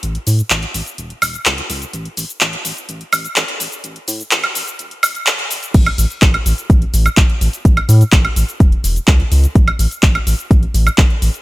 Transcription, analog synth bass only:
\new Staff \with { instrumentName = "Analog synth bass" } { \clef bass \time 4/4 \key a \major \tempo 4 = 126 a,,8 a,8 a,,8 a,,8 e,,8 e,,8 cis,8 cis,8 | a,,8 a,,8 a,,8 a,,8 a,,8 a,,8 a,,8 a,,8 | a,,8 a,8 a,,8 a,,8 e,,8 e,,8 a,,8 a,,8 | a,,8 a,,8 a,,8 a,,8 a,,8 a,,8 a,,8 a,,8 |
a,,8 a,8 a,,8 a,,8 e,,8 e,,8 cis,8 cis,8 | a,,8 a,,8 a,,8 a,,8 a,,8 a,,8 a,,8 a,,8 | }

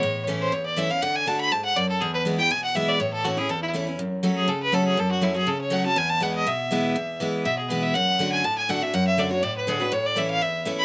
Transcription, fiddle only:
\new Staff \with { instrumentName = "Fiddle" } { \time 4/4 \key a \major \tempo 4 = 243 cis''4 r8 c''8 cis''8 d''8 e''8 f''8 | fis''8 gis''8 a''8 b''8 a''8 fis''8 d''8 a'8 | gis'8 b'8 r8 g''8 gis''8 fis''8 e''8 d''8 | cis''8 a'8 fis'8 gis'8 a'8 e'8 r4 |
r4. gis'8 a'8 b'8 a'8 gis'8 | a'8 fis'8 e'8 gis'8 a'8 cis''8 fis''8 a''8 | gis''8 a''8 fis''8 dis''8 e''2~ | e''4 r4 e''8 gis'8 b'8 e''8 |
fis''4. gis''8 a''8 gis''8 fis''8 e''8 | fis''8 e''8 d''8 cis''8 d''8 b'8 gis'8 b'8 | cis''8 d''8 e''8 f''8 e''4 r8 b''8 | }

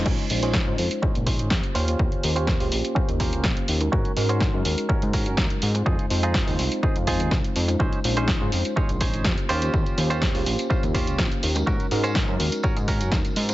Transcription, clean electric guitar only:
\new Staff \with { instrumentName = "Clean electric guitar" } { \time 4/4 \key bes \minor \tempo 4 = 124 <des' ees' aes' c''>8 r16 <des' ees' aes' c''>8. r8 <des' ees' aes' c''>16 r16 <des' ees' aes' c''>8 r8 <des' f' g' c''>8~ | <des' f' g' c''>8 r16 <des' f' g' c''>8. r8 <des' f' g' c''>16 r16 <des' f' g' bes'>8 r4 | <des' ges' bes'>8 r16 <des' ges' c''>8. r8 <des' ges' bes'>16 r16 <des' ges' bes'>8 r4 | <ees' f' aes'>8 r16 <ees' f' aes'>8. r8 <ees' f' aes'>16 r16 <ees' f' aes'>8 r4 |
<des' ees' aes' c''>8 r16 <des' ees' aes' c''>8. r8 <des' ees' aes' des''>16 r16 <des' ees' aes' c''>8 r8 <des' f' g' c''>8~ | <des' f' g' c''>8 r16 <des' f' g' c''>8. r8 <des' f' g' c''>16 r16 <des' f' g' c''>8 r4 | <des' ges' bes'>8 r16 <des' ges' c''>8. r8 <des' ges' bes'>16 r16 <des' ges' bes'>8 r4 | }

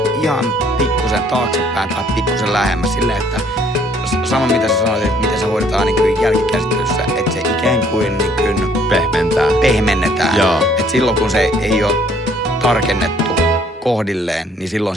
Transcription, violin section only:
\new Staff \with { instrumentName = "Violin section" } { \time 4/4 \key e \major \tempo 4 = 162 << { r4. e'8 fis'8 a'8 gis'8 gis'8~ | gis'4. r2 r8 | r1 | r1 |
r2 r8 a'8 b'4 | r1 | r1 | r1 |
r4. e'8 fis'8 a'8 gis'8 gis'8~ | gis'4. r2 r8 | } \\ { r1 | r1 | r1 | r1 |
r1 | r1 | r1 | r1 |
r1 | gis'8 r2. r8 | } >> }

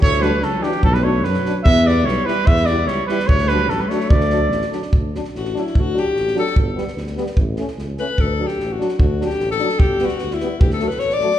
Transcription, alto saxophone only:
\new Staff \with { instrumentName = "Alto saxophone" } { \time 2/4 \key d \major \tempo 4 = 147 a8 g8 fis8 e8 | fis16 g16 a8 fis8. r16 | b8 b8 g8 g8 | b8 b8 g8 g8 |
a8 g8 fis16 g16 a8 | a4. r8 | r4 fis'8 e'8 | fis'8 g'4 a'8 |
r2 | r4. b'8 | \tuplet 3/2 { a'4 g'8~ g'8 fis'4 } | \tuplet 3/2 { fis'4 g'8~ g'8 a'4 } |
\tuplet 3/2 { g'4 fis'8~ fis'8 e'4 } | \tuplet 3/2 { g'8 a'8 b'8 cis''8 d''4 } | }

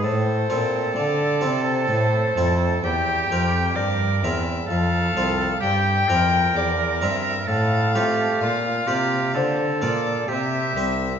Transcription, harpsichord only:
<<
  \new Staff \with { instrumentName = "Harpsichord" } { \time 3/4 \key a \phrygian \tempo 4 = 65 r8 <c' e' a'>4 <c' e' a'>4 <c' e' a'>8 | \key c \mixolydian r8 <c' bes'>4 <c' bes'>8 r8 <c' f' a'>8 | r8 <c' e' bes'>4 <c' e' bes'>8 r8 <c' f' a'>8 | r8 <bes f' d''>4 <bes f' d''>8 r8 <c' c''>8 | }
  \new Staff \with { instrumentName = "Harpsichord" } { \clef bass \time 3/4 \key a \phrygian a,8 bes,8 d8 c8 a,8 f,8 | \key c \mixolydian e,8 f,8 g,8 e,8 f,8 c,8 | g,8 f,8 e,8 g,8 a,8 a8 | bes,8 c8 d8 bes,8 c8 c,8 | }
>>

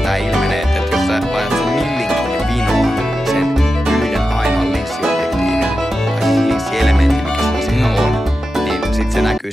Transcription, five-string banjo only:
\new Staff \with { instrumentName = "Five-string banjo" } { \time 4/4 \key d \major \tempo 4 = 204 << { r1 | r1 | r1 | r1 |
r1 | r1 | r1 | r4 b'8 a'8 d''4. r8 | } \\ { d'8 g8 b8 d'8 b8 g8 g'8 g8 | b8 gis8 d'8 d'8 gis8 d'8 gis8 d'8 | cis'4 e'8 g'8 a8 e'8 a8 e'8 | d'4 d'8 d'8 a8 d'8 a8 d'8 |
b8 gis8 e'8 e'8 gis8 e'8 gis8 e'8 | g8 cis'8 e'8 g'8 e'8 g8 g'8 cis'8 | d'8 a8 d'8 d'8 d'8 a8 d'8 a8 | d'8 d'4. r8 d'8 d'8 d'8 | } >> }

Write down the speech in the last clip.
tämä ilmenee, että, että jos sä laitat sen millinkin vinoon sen yhden ainoan linssiobjektiivin, tai siis linssielementin, mikä sulla siinä mm. on, niin sitten se näkyy